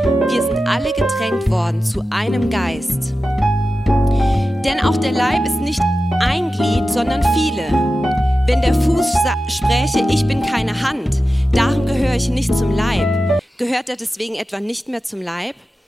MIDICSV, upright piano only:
0, 0, Header, 1, 2, 480
1, 0, Start_track
1, 0, Key_signature, -4, "major"
1, 0, Tempo, 478851
1, 46, Time_signature, 4, 2, 24, 8
1, 13424, End_track
2, 0, Start_track
2, 0, Title_t, "Upright piano"
2, 0, Program_c, 0, 0
2, 36, Note_on_c, 0, 53, 56
2, 42, Note_on_c, 0, 55, 49
2, 49, Note_on_c, 0, 61, 63
2, 56, Note_on_c, 0, 73, 84
2, 205, Note_off_c, 0, 73, 0
2, 213, Note_on_c, 0, 72, 71
2, 364, Note_off_c, 0, 72, 0
2, 381, Note_on_c, 0, 73, 72
2, 406, Note_off_c, 0, 53, 0
2, 409, Note_off_c, 0, 55, 0
2, 412, Note_off_c, 0, 61, 0
2, 527, Note_off_c, 0, 73, 0
2, 543, Note_on_c, 0, 75, 68
2, 846, Note_off_c, 0, 75, 0
2, 850, Note_on_c, 0, 73, 65
2, 999, Note_off_c, 0, 73, 0
2, 1015, Note_on_c, 0, 72, 78
2, 1318, Note_on_c, 0, 67, 87
2, 1320, Note_off_c, 0, 72, 0
2, 1413, Note_off_c, 0, 67, 0
2, 2271, Note_on_c, 0, 55, 56
2, 2281, Note_on_c, 0, 58, 44
2, 2282, Note_on_c, 0, 60, 54
2, 3243, Note_on_c, 0, 78, 69
2, 3393, Note_off_c, 0, 78, 0
2, 3426, Note_on_c, 0, 80, 83
2, 3830, Note_off_c, 0, 55, 0
2, 3835, Note_off_c, 0, 58, 0
2, 3836, Note_off_c, 0, 60, 0
2, 3858, Note_off_c, 0, 80, 0
2, 3875, Note_on_c, 0, 53, 57
2, 3887, Note_on_c, 0, 58, 48
2, 3887, Note_on_c, 0, 61, 58
2, 3900, Note_on_c, 0, 80, 71
2, 4201, Note_off_c, 0, 80, 0
2, 4207, Note_on_c, 0, 79, 85
2, 4649, Note_off_c, 0, 79, 0
2, 4701, Note_on_c, 0, 78, 66
2, 4795, Note_off_c, 0, 53, 0
2, 4801, Note_off_c, 0, 58, 0
2, 4801, Note_off_c, 0, 61, 0
2, 4841, Note_on_c, 0, 52, 55
2, 4843, Note_on_c, 0, 56, 47
2, 4847, Note_on_c, 0, 58, 44
2, 4855, Note_on_c, 0, 63, 51
2, 5137, Note_off_c, 0, 78, 0
2, 5167, Note_on_c, 0, 78, 83
2, 5315, Note_off_c, 0, 78, 0
2, 5343, Note_on_c, 0, 80, 71
2, 5601, Note_off_c, 0, 52, 0
2, 5602, Note_off_c, 0, 56, 0
2, 5604, Note_off_c, 0, 58, 0
2, 5608, Note_off_c, 0, 63, 0
2, 5777, Note_off_c, 0, 80, 0
2, 5812, Note_on_c, 0, 80, 78
2, 6117, Note_off_c, 0, 80, 0
2, 6130, Note_on_c, 0, 78, 84
2, 6572, Note_off_c, 0, 78, 0
2, 6600, Note_on_c, 0, 55, 47
2, 6605, Note_on_c, 0, 56, 43
2, 6615, Note_on_c, 0, 63, 58
2, 6615, Note_on_c, 0, 77, 81
2, 7055, Note_off_c, 0, 77, 0
2, 7087, Note_on_c, 0, 77, 79
2, 7236, Note_off_c, 0, 77, 0
2, 7262, Note_on_c, 0, 80, 85
2, 7678, Note_off_c, 0, 55, 0
2, 7681, Note_off_c, 0, 56, 0
2, 7686, Note_off_c, 0, 63, 0
2, 7698, Note_off_c, 0, 80, 0
2, 7723, Note_on_c, 0, 53, 57
2, 7727, Note_on_c, 0, 56, 46
2, 7733, Note_on_c, 0, 60, 57
2, 7749, Note_on_c, 0, 80, 72
2, 8048, Note_off_c, 0, 80, 0
2, 8056, Note_on_c, 0, 78, 87
2, 8088, Note_off_c, 0, 53, 0
2, 8090, Note_off_c, 0, 56, 0
2, 8093, Note_off_c, 0, 60, 0
2, 8497, Note_off_c, 0, 78, 0
2, 8539, Note_on_c, 0, 77, 69
2, 8678, Note_on_c, 0, 53, 46
2, 8685, Note_on_c, 0, 58, 44
2, 8688, Note_on_c, 0, 59, 43
2, 8691, Note_on_c, 0, 63, 56
2, 8962, Note_on_c, 0, 76, 54
2, 8979, Note_off_c, 0, 77, 0
2, 8986, Note_off_c, 0, 76, 0
2, 9010, Note_on_c, 0, 77, 76
2, 9046, Note_off_c, 0, 53, 0
2, 9049, Note_off_c, 0, 58, 0
2, 9051, Note_off_c, 0, 59, 0
2, 9053, Note_off_c, 0, 63, 0
2, 9159, Note_off_c, 0, 77, 0
2, 9172, Note_on_c, 0, 80, 86
2, 9614, Note_off_c, 0, 80, 0
2, 9658, Note_on_c, 0, 80, 74
2, 9959, Note_on_c, 0, 55, 54
2, 9963, Note_off_c, 0, 80, 0
2, 9964, Note_on_c, 0, 58, 49
2, 9968, Note_on_c, 0, 79, 80
2, 9975, Note_on_c, 0, 63, 52
2, 10414, Note_off_c, 0, 79, 0
2, 10442, Note_on_c, 0, 79, 78
2, 10891, Note_off_c, 0, 79, 0
2, 11521, Note_off_c, 0, 55, 0
2, 11523, Note_off_c, 0, 58, 0
2, 11529, Note_off_c, 0, 63, 0
2, 11559, Note_on_c, 0, 53, 55
2, 11566, Note_on_c, 0, 58, 49
2, 11574, Note_on_c, 0, 61, 59
2, 12325, Note_off_c, 0, 53, 0
2, 12328, Note_off_c, 0, 58, 0
2, 12333, Note_off_c, 0, 61, 0
2, 12520, Note_on_c, 0, 56, 57
2, 12523, Note_on_c, 0, 58, 43
2, 12531, Note_on_c, 0, 64, 54
2, 13019, Note_on_c, 0, 76, 79
2, 13285, Note_off_c, 0, 56, 0
2, 13287, Note_off_c, 0, 58, 0
2, 13291, Note_off_c, 0, 64, 0
2, 13324, Note_on_c, 0, 74, 88
2, 13325, Note_off_c, 0, 76, 0
2, 13424, Note_off_c, 0, 74, 0
2, 13424, End_track
0, 0, End_of_file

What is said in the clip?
wir sind alle gedrängt worden zu einem Geist. Denn auch der Leib ist nicht ein Glied, sondern viele. Wenn der Fuß spräche, ich bin keine Hand, darum gehöre ich nicht zum Leib, gehört er deswegen etwa nicht mehr zum Leib?